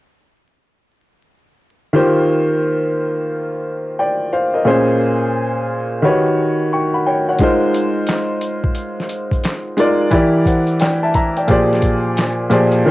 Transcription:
1.93 upright piano D#3 A#3 F4 G4 C5
3.99 upright piano D5 G5
4.33 upright piano C5 F5
4.54 upright piano A#4 D#5
4.65 upright piano A#2 A#3 C#4 G#4 C5
6.02 upright piano D#3 D#4 F#4 G4 B4 C#5
6.73 upright piano G5 C#6
6.94 upright piano F#5 B5
7.07 upright piano C#5 G5
7.29 upright piano C#5 F#5
7.39 upright piano G#3 D#4 F4 A#4, kick, closed hi-hat
7.43 upright piano C5
7.74 closed hi-hat
8.07 snare, clap, closed hi-hat
8.41 closed hi-hat
8.64 kick
8.75 closed hi-hat
9.00 snare
9.09 closed hi-hat
9.31 kick, closed hi-hat
9.44 snare, clap, closed hi-hat
9.77 upright piano G#3 D#4 F4 A#4 D5, closed hi-hat
10.10 upright piano E3 E4 G4 A#4 D5, kick, closed hi-hat
10.46 upright piano C5 F#5, kick, closed hi-hat
10.67 closed hi-hat
10.80 upright piano D5 G5, snare, clap, closed hi-hat
11.03 upright piano E5 A5
11.14 upright piano E5 A#5, kick, closed hi-hat
11.37 upright piano D5 G5, closed hi-hat
11.48 upright piano A#2 F3 G4 G#4 C5 D5, kick, closed hi-hat
11.73 snare
11.82 kick, closed hi-hat
12.17 snare, clap, closed hi-hat
12.50 upright piano A#2 F3 G4 G#4 C5 D5, closed hi-hat
12.72 closed hi-hat
12.86 upright piano D#3 A#3 F4

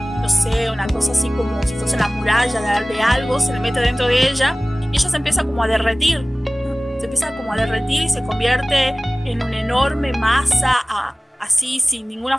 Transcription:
Already playing: fingered electric bass G#1, tine electric piano F#3 A3 C#4 E4 G#4, analog synth pad A3 F#5 E6, lead electric guitar G#5
0.16 fingered electric bass A1
0.52 fingered electric bass C2, kick, closed hi-hat
0.85 tine electric piano G#3 B3
0.89 fingered electric bass C#2, tine electric piano C#4 E4, analog synth pad B4 E5 G#5 C#6, kick, closed hi-hat
0.95 tine electric piano G#4
1.63 fingered electric bass B1, kick, closed hi-hat
1.99 snare, closed hi-hat
2.05 lead electric guitar G#5
2.40 lead electric guitar F#5
2.74 lead electric guitar E5, closed hi-hat
2.94 lead electric guitar E5
3.07 tine electric piano F#3 A3
3.11 fingered electric bass A1, analog synth pad A3 F#5 E6, tine electric piano C#4 E4, lead electric guitar F#5, kick, closed hi-hat
3.17 tine electric piano G#4
3.85 fingered electric bass G#1, kick, closed hi-hat
4.21 snare, closed hi-hat
4.60 fingered electric bass A1
4.96 fingered electric bass C2, kick, closed hi-hat
5.30 tine electric piano G#3 B3
5.34 fingered electric bass C#2, tine electric piano C#4 D4
5.41 tine electric piano E4 G#4
6.08 fingered electric bass B1
6.47 lead electric guitar C#5
7.22 lead electric guitar E5
7.52 tine electric piano F#3 A3
7.57 fingered electric bass A1, tine electric piano C#4 E4, lead electric guitar F#5
7.63 tine electric piano G#4
8.31 fingered electric bass G#1, lead electric guitar F#5
8.63 lead electric guitar G#5
8.68 lead electric guitar F#5
8.98 lead electric guitar G#5
9.04 fingered electric bass A1, lead electric guitar F#5
9.41 fingered electric bass C2, lead electric guitar E5
9.73 tine electric piano G#3 B3
9.79 fingered electric bass C#2, tine electric piano C#4 E4
9.84 tine electric piano G#4
10.14 lead electric guitar G#5
10.52 fingered electric bass B1, lead electric guitar F#5

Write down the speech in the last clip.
no sé, una cosa así como si fuese una muralla de, algo, se le mete dentro de ella. Y ella se empieza como a derretir. Se empieza como a derretir y se convierte en una enorme masa así sin ninguna